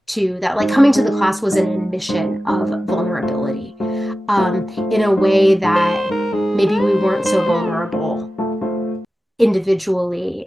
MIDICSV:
0, 0, Header, 1, 3, 480
1, 0, Start_track
1, 0, Tempo, 571429
1, 509, Time_signature, 4, 2, 24, 8
1, 7600, End_track
2, 0, Start_track
2, 0, Title_t, "Alto saxophone"
2, 0, Program_c, 0, 65
2, 4838, Note_on_c, 0, 72, 115
2, 5105, Note_off_c, 0, 72, 0
2, 5133, Note_on_c, 0, 70, 90
2, 5319, Note_on_c, 0, 68, 90
2, 5332, Note_off_c, 0, 70, 0
2, 5611, Note_on_c, 0, 72, 95
2, 5623, Note_off_c, 0, 68, 0
2, 6086, Note_off_c, 0, 72, 0
2, 6095, Note_on_c, 0, 72, 96
2, 6535, Note_off_c, 0, 72, 0
2, 7600, End_track
3, 0, Start_track
3, 0, Title_t, "Upright piano"
3, 0, Program_c, 1, 0
3, 502, Note_on_c, 1, 56, 80
3, 504, Note_on_c, 1, 63, 76
3, 506, Note_on_c, 1, 72, 92
3, 670, Note_off_c, 1, 56, 0
3, 671, Note_off_c, 1, 63, 0
3, 672, Note_off_c, 1, 72, 0
3, 797, Note_on_c, 1, 56, 80
3, 800, Note_on_c, 1, 63, 76
3, 804, Note_on_c, 1, 68, 92
3, 1028, Note_off_c, 1, 56, 0
3, 1029, Note_off_c, 1, 63, 0
3, 1031, Note_off_c, 1, 68, 0
3, 1274, Note_on_c, 1, 56, 71
3, 1274, Note_on_c, 1, 63, 68
3, 1280, Note_on_c, 1, 75, 78
3, 1507, Note_off_c, 1, 56, 0
3, 1507, Note_off_c, 1, 63, 0
3, 1510, Note_off_c, 1, 75, 0
3, 1753, Note_on_c, 1, 56, 80
3, 1758, Note_on_c, 1, 63, 74
3, 1759, Note_on_c, 1, 72, 93
3, 1919, Note_off_c, 1, 56, 0
3, 1921, Note_off_c, 1, 63, 0
3, 1922, Note_off_c, 1, 72, 0
3, 2085, Note_on_c, 1, 56, 80
3, 2086, Note_on_c, 1, 63, 75
3, 2089, Note_on_c, 1, 72, 78
3, 2302, Note_off_c, 1, 56, 0
3, 2303, Note_off_c, 1, 63, 0
3, 2304, Note_off_c, 1, 72, 0
3, 2420, Note_on_c, 1, 57, 85
3, 2424, Note_on_c, 1, 65, 80
3, 2425, Note_on_c, 1, 72, 91
3, 2590, Note_off_c, 1, 57, 0
3, 2592, Note_off_c, 1, 65, 0
3, 2593, Note_off_c, 1, 72, 0
3, 2707, Note_on_c, 1, 57, 87
3, 2707, Note_on_c, 1, 65, 72
3, 2710, Note_on_c, 1, 72, 89
3, 2944, Note_off_c, 1, 57, 0
3, 2944, Note_off_c, 1, 65, 0
3, 2945, Note_off_c, 1, 72, 0
3, 3192, Note_on_c, 1, 57, 75
3, 3192, Note_on_c, 1, 65, 58
3, 3195, Note_on_c, 1, 72, 75
3, 3427, Note_off_c, 1, 57, 0
3, 3427, Note_off_c, 1, 65, 0
3, 3428, Note_off_c, 1, 72, 0
3, 3671, Note_on_c, 1, 57, 85
3, 3675, Note_on_c, 1, 65, 81
3, 3678, Note_on_c, 1, 72, 87
3, 3838, Note_off_c, 1, 57, 0
3, 3840, Note_off_c, 1, 65, 0
3, 3842, Note_off_c, 1, 72, 0
3, 4007, Note_on_c, 1, 57, 70
3, 4011, Note_on_c, 1, 65, 69
3, 4014, Note_on_c, 1, 72, 75
3, 4224, Note_off_c, 1, 57, 0
3, 4226, Note_off_c, 1, 65, 0
3, 4227, Note_off_c, 1, 72, 0
3, 4343, Note_on_c, 1, 56, 82
3, 4344, Note_on_c, 1, 63, 75
3, 4347, Note_on_c, 1, 72, 88
3, 4594, Note_off_c, 1, 56, 0
3, 4595, Note_off_c, 1, 63, 0
3, 4596, Note_off_c, 1, 72, 0
3, 4731, Note_on_c, 1, 56, 60
3, 4736, Note_on_c, 1, 63, 55
3, 4737, Note_on_c, 1, 68, 74
3, 4931, Note_off_c, 1, 56, 0
3, 4933, Note_off_c, 1, 63, 0
3, 4934, Note_off_c, 1, 68, 0
3, 5118, Note_on_c, 1, 56, 61
3, 5120, Note_on_c, 1, 63, 56
3, 5121, Note_on_c, 1, 72, 66
3, 5228, Note_off_c, 1, 56, 0
3, 5229, Note_off_c, 1, 63, 0
3, 5229, Note_off_c, 1, 72, 0
3, 5310, Note_on_c, 1, 56, 62
3, 5313, Note_on_c, 1, 63, 62
3, 5319, Note_on_c, 1, 72, 65
3, 5558, Note_off_c, 1, 56, 0
3, 5560, Note_off_c, 1, 63, 0
3, 5562, Note_off_c, 1, 72, 0
3, 5699, Note_on_c, 1, 56, 66
3, 5701, Note_on_c, 1, 63, 59
3, 5703, Note_on_c, 1, 72, 73
3, 5895, Note_off_c, 1, 56, 0
3, 5896, Note_off_c, 1, 63, 0
3, 5897, Note_off_c, 1, 72, 0
3, 6081, Note_on_c, 1, 56, 60
3, 6083, Note_on_c, 1, 63, 62
3, 6084, Note_on_c, 1, 72, 74
3, 6190, Note_off_c, 1, 56, 0
3, 6191, Note_off_c, 1, 63, 0
3, 6191, Note_off_c, 1, 72, 0
3, 6269, Note_on_c, 1, 57, 72
3, 6272, Note_on_c, 1, 65, 68
3, 6274, Note_on_c, 1, 72, 73
3, 6517, Note_off_c, 1, 57, 0
3, 6519, Note_off_c, 1, 65, 0
3, 6520, Note_off_c, 1, 72, 0
3, 6657, Note_on_c, 1, 57, 83
3, 6658, Note_on_c, 1, 65, 71
3, 6662, Note_on_c, 1, 72, 76
3, 6854, Note_off_c, 1, 57, 0
3, 6855, Note_off_c, 1, 65, 0
3, 6857, Note_off_c, 1, 72, 0
3, 7042, Note_on_c, 1, 57, 79
3, 7045, Note_on_c, 1, 65, 71
3, 7048, Note_on_c, 1, 69, 81
3, 7150, Note_off_c, 1, 57, 0
3, 7152, Note_off_c, 1, 65, 0
3, 7153, Note_off_c, 1, 69, 0
3, 7235, Note_on_c, 1, 57, 80
3, 7237, Note_on_c, 1, 65, 73
3, 7241, Note_on_c, 1, 72, 82
3, 7480, Note_off_c, 1, 57, 0
3, 7482, Note_off_c, 1, 65, 0
3, 7483, Note_off_c, 1, 72, 0
3, 7600, End_track
0, 0, End_of_file